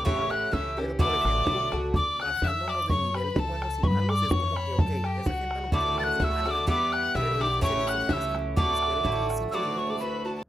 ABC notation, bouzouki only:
X:1
M:2/4
L:1/8
Q:"Swing" 1/4=127
K:D
V:1 name="Bouzouki"
[A,,E,CG]2 [A,,E,CG] [E,CG] | [A,,D,A,F]2 [A,,D,A,F] [D,A,F] | z4 | z4 |
z4 | z4 | [A,,D,A,F]2 [A,,D,A,F] [D,A,F] | [G,,E,B,G]2 [G,,E,B,G] [E,B,G] |
[A,,E,CG]2 [A,,E,CG]2 | [A,,D,A,F]2 [A,,D,A,F]2 | [A,,E,DF]2 [A,,E,DF] [E,DF] |]